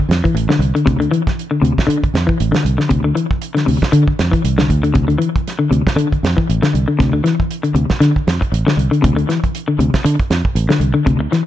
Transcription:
0.09 F2, snare, closed hi-hat
0.24 E3, kick, closed hi-hat
0.34 A1, closed hi-hat
0.49 D3, snare
0.59 C2, closed hi-hat
0.75 D3, closed hi-hat
0.86 D2 C3, kick, closed hi-hat
1.00 D3, closed hi-hat
1.11 E3, closed hi-hat
1.27 kick, snare, closed hi-hat
1.39 closed hi-hat
1.51 D3
1.62 D2 C3, closed hi-hat
1.78 kick, snare, closed hi-hat
1.87 D3, closed hi-hat
2.03 muted fingered electric bass stroke, kick, closed hi-hat
2.14 F2, snare, closed hi-hat
2.27 E3, kick
2.40 A1, closed hi-hat
2.52 D3, snare, closed hi-hat
2.65 C2, closed hi-hat
2.78 D3, snare
2.89 D2 C3, kick, closed hi-hat
3.04 D3
3.15 E3, closed hi-hat
3.31 kick
3.42 closed hi-hat
3.55 D3, snare, closed hi-hat
3.66 D2 C3, open hi-hat
3.82 kick, snare
3.92 D3, closed hi-hat
4.08 kick
4.19 F2, snare, closed hi-hat
4.32 E3, kick, closed hi-hat
4.44 C2, closed hi-hat
4.58 D3, snare
4.69 D2, kick, closed hi-hat
4.83 D3, closed hi-hat
4.94 D2 C3, kick, closed hi-hat
5.08 D3, closed hi-hat
5.18 E3, closed hi-hat
5.36 kick, closed hi-hat
5.48 snare, closed hi-hat
5.59 D3
5.71 D2 C3, closed hi-hat
5.87 kick, snare, closed hi-hat
5.96 D3, closed hi-hat
6.12 kick, closed hi-hat
6.23 F2, snare, closed hi-hat
6.37 E3, kick
6.49 A1, closed hi-hat
6.62 D3, snare, closed hi-hat
6.74 C2, closed hi-hat
6.88 D3
6.99 D2 C3, kick, snare, closed hi-hat
7.13 D3
7.24 E3, snare, closed hi-hat
7.40 kick
7.51 closed hi-hat
7.63 D3, closed hi-hat
7.75 D2 C3, closed hi-hat
7.90 kick, snare, closed hi-hat
8.00 D3, snare, closed hi-hat
8.16 muted fingered electric bass stroke, kick
8.27 F2, snare, closed hi-hat
8.41 muted clean electric guitar stroke, kick, closed hi-hat
8.52 A1, closed hi-hat
8.67 D3, snare
8.77 C2, closed hi-hat
8.91 D3, closed hi-hat
9.02 D2 C3, kick, closed hi-hat
9.16 D3, closed hi-hat
9.29 E3, snare, closed hi-hat
9.44 kick, closed hi-hat
9.55 closed hi-hat
9.68 D3
9.79 D2 C3, closed hi-hat
9.94 kick, snare, closed hi-hat
10.05 D3, muted clean electric guitar stroke, closed hi-hat
10.19 kick, closed hi-hat
10.30 F2, snare, closed hi-hat
10.45 kick
10.55 A1, closed hi-hat
10.69 D3, snare, closed hi-hat
10.80 C2, closed hi-hat
10.94 D3
11.06 D2 C3, kick, closed hi-hat
11.20 muted clean electric guitar stroke
11.32 E3, snare, closed hi-hat

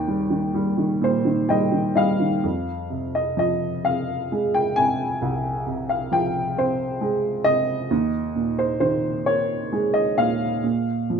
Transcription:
Already playing: D#2 D#3 G5
0.08 G3
0.30 D#3
0.54 G3
0.78 D#3
1.01 A#2 C5
1.25 D#3
1.49 G3 D#5 G5
1.72 D#3
1.95 G3 D#5 F5
2.20 D#3
2.43 F2
2.90 C3
3.15 D#5
3.37 F3 D#5
3.85 C4 F5
4.32 G#3
4.54 G5
4.76 C3 G#5
5.22 C2
5.66 C3
5.89 F5
6.12 F3 G5
6.57 C4 C5
7.01 G#3
7.44 C3 D#5
7.91 D#2
8.35 A#2
8.59 C5
8.80 D#3 C5
9.26 A#3 C#5
9.72 G#3
9.94 D#5
10.17 A#2 F5
10.64 A#2
11.10 F3

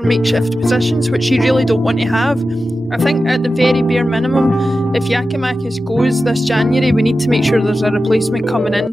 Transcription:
0.04 A#2 A#3 D4 A4
0.63 A#2 A#3 D4 F4
1.37 A#2 A#3 D4 E4
2.99 E3 A#3 D4 G4
3.61 E3 A#3 D4 G4
4.33 E3 A#3 D4 G4
4.48 A2 F3 C4 C#4 G4
5.96 D3 A3 C4 F4
6.56 D3 A3 C4 F4
7.31 D3 A3 C4 E4
7.45 B2 A3 D4 D#4 G4
7.83 D4 G4
8.07 D#4 A4
8.43 F4 B4
8.58 A4 D5
8.81 A4 D#5

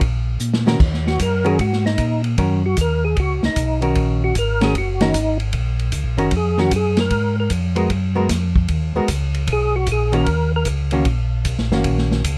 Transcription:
0.01 A#1, kick, ride
0.40 A#2, hi-hat pedal
0.54 snare
0.66 D#3 C#4 F#4 A#4, snare
0.80 D#2, kick, crash
0.94 snare
1.07 F#4, snare
1.19 F#2 A#4, kick, hi-hat pedal, ride
1.44 D#3 C#4 F#4 G#4 A#4, ride
1.59 G#2 F#4, kick, ride
1.73 snare
1.86 D#4, snare
1.98 A#2, kick, hi-hat pedal, ride
2.24 ride
2.38 F#2 D#3 C#4 F#4 A#4, kick, ride
2.66 F#4
2.77 D#2, kick, hi-hat pedal, ride
2.81 A#4
3.05 G#4
3.17 C#2 F#4, kick, ride
3.43 C#2 D#4, snare
3.56 B1, kick, hi-hat pedal, ride
3.81 D#3 C#4 F#4 A#4, ride
3.95 A#1, kick, ride
4.24 F#4
4.35 G#1 A#4, kick, hi-hat pedal, ride
4.61 D#3 C#4 F#4 G#4 A#4, snare, ride
4.75 F#1 F#4, kick, ride
5.00 D#3 C#4 D#4 F#4 A#4, snare, ride
5.14 G#1, kick, hi-hat pedal, ride
5.40 ride
5.53 A#1, kick, ride
5.79 ride
5.92 C#2, kick, hi-hat pedal, ride
6.04 A#1
6.17 F#1 D#3 C#4 F#4 A#4, ride
6.31 F2, kick, ride
6.36 G#4
6.57 D#3 C#4 F#4 A#4, snare
6.71 F#2, kick, hi-hat pedal, ride
6.76 G#4
6.97 A#4, snare, ride
7.10 G#2, kick, ride
7.40 A#4
7.50 F2, kick, hi-hat pedal, ride
7.76 G#3 B3 F#4 A#4, ride
7.90 F#2, kick, ride
8.15 G#3 B3 F#4 A#4
8.29 F2, kick, snare, hi-hat pedal, ride
8.56 kick
8.68 D#2, kick, ride
8.94 D#2 G#3 B3 F#4 A#4
9.08 C#2, kick, hi-hat pedal, ride
9.34 ride
9.47 B1, kick, ride
9.53 G#4
9.76 F#4
9.87 A#1, kick, hi-hat pedal, ride
9.92 G#4
10.12 D#3 A#3 C#4 F#4, ride
10.17 A#4
10.26 D#2, kick, ride
10.56 A#4
10.65 C#2, kick, hi-hat pedal, ride
10.91 D#3 A#3 C#4 F#4, ride
11.05 A#1, kick, ride
11.45 B1, kick, hi-hat pedal, ride
11.58 A#1, snare
11.70 F#1 D#3 A#3 C#4 F#4, snare
11.84 A#1, kick, ride
11.98 snare
12.12 snare
12.24 C#2, kick, hi-hat pedal, ride

